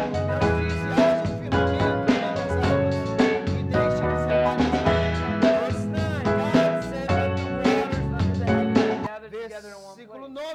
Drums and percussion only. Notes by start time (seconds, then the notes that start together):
0.01 snare
0.14 closed hi-hat
0.42 kick, closed hi-hat
0.69 closed hi-hat
0.97 snare, closed hi-hat
1.25 kick, closed hi-hat
1.52 kick, closed hi-hat
1.67 closed hi-hat
1.80 kick, closed hi-hat
2.08 snare, closed hi-hat
2.23 snare
2.36 snare, closed hi-hat
2.63 kick, closed hi-hat
2.92 closed hi-hat
3.06 closed hi-hat
3.19 snare, closed hi-hat
3.47 kick, closed hi-hat
3.74 kick
4.59 snare
4.73 snare
4.86 kick, crash
5.14 closed hi-hat
5.42 snare, closed hi-hat
5.70 kick, closed hi-hat
5.97 kick, closed hi-hat
6.25 kick, closed hi-hat
6.54 snare, closed hi-hat
6.82 closed hi-hat
7.09 kick, closed hi-hat
7.37 closed hi-hat
7.64 snare, closed hi-hat
7.92 kick, closed hi-hat
8.19 kick, closed hi-hat
8.34 closed hi-hat
8.47 kick, closed hi-hat
8.75 snare, closed hi-hat
8.90 snare
9.03 open hi-hat